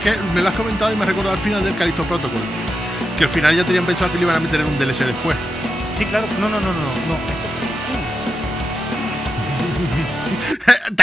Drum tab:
CC |----------------|----------------|x-x-x-x-x-x-x-x-|x-x-x-x-x-x-x-x-|
HH |o-o-o-o-o-o-o-o-|o-o-o-o-o-o-o---|----------------|----------------|
SD |----o-------o---|----o-------o-o-|----o-------o---|----o-------o---|
BD |o--o--o-o-----o-|o--o--o-o-------|o-----o-o-------|o-----o-o-------|

CC |x-x-x-x-x-x-x-x-|x-x-x-x-x-x-x-x-|x-x-x-x-x-x-x-x-|x-x-x-x-x-x-x-x-|
HH |----------------|----------------|----------------|----------------|
SD |----o-------o---|----o-------o---|----o-------o---|----o-------o---|
BD |o-----o-o-------|o-----o-o-------|o-----o-o-------|o-----o-o-------|